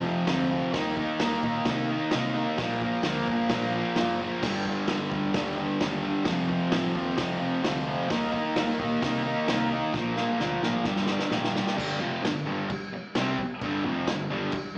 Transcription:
Already playing: fretless electric bass F1, distorted electric guitar F2
0.03 distorted electric guitar C3 F3
0.26 fretless electric bass D2, distorted electric guitar F2 C3 F3, snare, open hi-hat
0.49 distorted electric guitar C3 F3
0.73 fretless electric bass D#2, distorted electric guitar D#3 A#3 D#4, kick, snare, open hi-hat
0.96 distorted electric guitar A#3 D#4, kick
1.20 fretless electric bass D#2, distorted electric guitar D#3 A#3 D#4, snare, open hi-hat
1.43 fretless electric bass A#2, distorted electric guitar A#3 D#4, kick
1.65 fretless electric bass C3, distorted electric guitar D#3, kick, snare, open hi-hat
1.69 distorted electric guitar A#3 D#4
1.90 distorted electric guitar A#3 D#4
2.11 fretless electric bass C3, distorted electric guitar D#3 A#3, snare, open hi-hat
2.15 distorted electric guitar D#4
2.35 distorted electric guitar A#3 D#4
2.58 fretless electric bass A#1, distorted electric guitar A#2 F3 A#3, kick, snare, open hi-hat
2.81 distorted electric guitar F3 A#3, kick
3.03 fretless electric bass D2, distorted electric guitar A#2 F3, snare, open hi-hat
3.09 distorted electric guitar A#3
3.27 fretless electric bass G1, distorted electric guitar A#3, kick
3.32 distorted electric guitar F3
3.49 fretless electric bass A#1, distorted electric guitar A#2 F3, kick, snare, open hi-hat
3.54 distorted electric guitar A#3
3.73 distorted electric guitar F3 A#3
3.96 fretless electric bass F#1, distorted electric guitar A#2 F3 A#3, snare, open hi-hat
4.20 distorted electric guitar F3 A#3
4.41 fretless electric bass G1, distorted electric guitar G2 D3 G3, kick, snare, crash
4.65 distorted electric guitar D3 G3, kick
4.87 fretless electric bass G1, distorted electric guitar G2 D3 G3, snare, open hi-hat
5.10 fretless electric bass D2, distorted electric guitar D3 G3, kick
5.34 fretless electric bass D#2, distorted electric guitar G2 D3 G3, kick, snare, open hi-hat
5.57 distorted electric guitar D3 G3
5.80 fretless electric bass D#2, distorted electric guitar G2 D3, snare, open hi-hat
5.84 distorted electric guitar G3
6.04 distorted electric guitar D3 G3
6.25 fretless electric bass F1, distorted electric guitar F2 C3 F3, kick, snare, open hi-hat
6.49 distorted electric guitar C3 F3, kick
6.71 fretless electric bass A1, distorted electric guitar F2 C3 F3, snare, open hi-hat
6.95 fretless electric bass D#2, distorted electric guitar C3 F3, kick
7.17 fretless electric bass F1, distorted electric guitar F2 C3 F3, kick, snare, open hi-hat
7.38 distorted electric guitar C3 F3
7.62 fretless electric bass D2, distorted electric guitar F2 C3 F3, snare, open hi-hat
7.87 distorted electric guitar C3 F3
8.09 fretless electric bass D#2, distorted electric guitar D#3 A#3 D#4, kick, snare, open hi-hat
8.32 distorted electric guitar A#3 D#4, kick
8.56 fretless electric bass D#2, distorted electric guitar D#3 A#3 D#4, snare, open hi-hat
8.79 fretless electric bass A#2, distorted electric guitar A#3 D#4, kick
9.01 fretless electric bass C3, distorted electric guitar D#3 A#3 D#4, kick, snare, open hi-hat
9.23 distorted electric guitar A#3 D#4
9.47 fretless electric bass C2, distorted electric guitar D#3 A#3 D#4, snare, open hi-hat
9.71 distorted electric guitar A#3 D#4
9.94 fretless electric bass A#1, distorted electric guitar A#2 F3 A#3, kick, snare
10.17 distorted electric guitar F3 A#3, snare
10.39 fretless electric bass D2, distorted electric guitar A#2 F3 A#3, snare
10.63 fretless electric bass A1, distorted electric guitar F3 A#3, snare
10.84 fretless electric bass G1, distorted electric guitar G2 D3 G3, kick, snare
10.96 snare
11.06 distorted electric guitar G3, snare
11.11 distorted electric guitar D3
11.19 snare
11.30 fretless electric bass A#1, distorted electric guitar G2 D3 G3, snare
11.44 snare
11.54 distorted electric guitar D3 G3, snare
11.67 snare
11.76 fretless electric bass G1, distorted electric guitar G2 D3 G3, kick, crash
12.00 fretless electric bass F1, distorted electric guitar F2 C3 F3
12.23 fretless electric bass G1, distorted electric guitar G2 D3, snare, crash
12.45 fretless electric bass G1, distorted electric guitar G2 D3 G3
12.70 muted distorted electric guitar stroke, muted fretless electric bass stroke, kick, crash
12.93 muted distorted electric guitar stroke, muted fretless electric bass stroke
13.15 fretless electric bass C2, distorted electric guitar C3 G3 C4, snare, crash
13.39 muted distorted electric guitar stroke, kick
13.62 fretless electric bass G1, distorted electric guitar G2 D3 G3, kick, crash
13.84 fretless electric bass F1, distorted electric guitar F2 C3 F3
14.07 fretless electric bass G1, distorted electric guitar G2 D3, snare, crash
14.30 fretless electric bass G1, distorted electric guitar G2 D3 G3
14.52 muted distorted electric guitar stroke, kick, crash

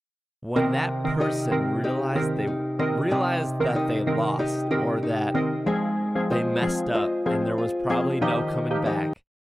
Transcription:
0.56 nylon-string guitar C3 D#5, synth pluck D#3 C4 A#4
1.04 synth pluck D#3 C4 A#4
1.20 nylon-string guitar D#4 G4 D#5
1.51 synth pluck D#3 C4 A#4
1.84 nylon-string guitar D#4 G4 D#5
2.15 synth pluck D#3 C4 A#4, nylon-string guitar G4
2.47 nylon-string guitar D#4
2.79 synth pluck D#3 C4 A#4, nylon-string guitar D#5
3.11 nylon-string guitar C3 D#5
3.60 synth pluck D#3 C4 A#4
3.75 nylon-string guitar D#4 G4 D#5
4.07 synth pluck D#3 C4 A#4
4.39 nylon-string guitar D#4 G4 D#5
4.71 synth pluck D#3 C4 A#4, nylon-string guitar G4
5.03 nylon-string guitar D#4
5.34 synth pluck D#3 C4 A#4, nylon-string guitar D#5
5.66 synth pluck F3 C4 G#4, nylon-string guitar G#3 D#5
6.15 synth pluck F3 C4 G#4
6.30 nylon-string guitar F4 C5 D#5
6.62 synth pluck F3 C4 G#4
6.94 nylon-string guitar F4 C5 D#5
7.26 synth pluck F3 C4 G#4, nylon-string guitar C5
7.58 nylon-string guitar F4
7.90 synth pluck F3 C4 G#4, nylon-string guitar D#5
8.21 nylon-string guitar D#3 D#5, synth pluck F3 D#4 G4
8.70 synth pluck F3 D#4 G4
8.86 nylon-string guitar D#4 G4 D#5

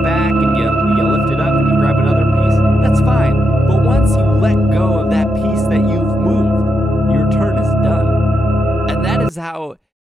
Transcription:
Already playing: synth drone C#2 G#2, ambient pad G#3 E4 C#5 E5, synth texture E5
3.95 taiko

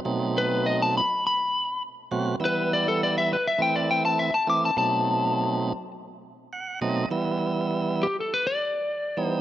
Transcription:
0.05 tonewheel organ B2 F#3 A3 C4 D#4
0.38 lead electric guitar B4
0.66 lead electric guitar D#5
0.82 lead electric guitar A5
0.97 lead electric guitar B5
1.27 lead electric guitar B5
2.11 tonewheel organ B2 F#3 A3 C4 F#4
2.40 tonewheel organ E3 G3 B3 E4
2.45 lead electric guitar B4
2.73 lead electric guitar D5
2.88 lead electric guitar A4
3.03 lead electric guitar D5
3.18 lead electric guitar E5
3.33 lead electric guitar B4
3.48 lead electric guitar E5
3.58 tonewheel organ E3 A3 C4 E4, lead electric guitar G5
3.76 lead electric guitar D5
3.91 lead electric guitar G5
4.05 lead electric guitar A5
4.19 lead electric guitar E5
4.34 lead electric guitar A5
4.47 tonewheel organ E3 A3 C4 E4, lead electric guitar D6
4.65 lead electric guitar A5
4.77 tonewheel organ B2 F#3 A3 C4 D#4, lead electric guitar A5
6.53 tonewheel organ F#5
6.81 tonewheel organ B2 F#3 A3 C4 D#4 D#5
7.11 tonewheel organ E3 G3 B3 E4
8.03 lead electric guitar G4
8.20 lead electric guitar A4
8.34 lead electric guitar B4
8.47 lead electric guitar D5
9.17 tonewheel organ E3 G3 B3 D#4
9.26 lead electric guitar C5

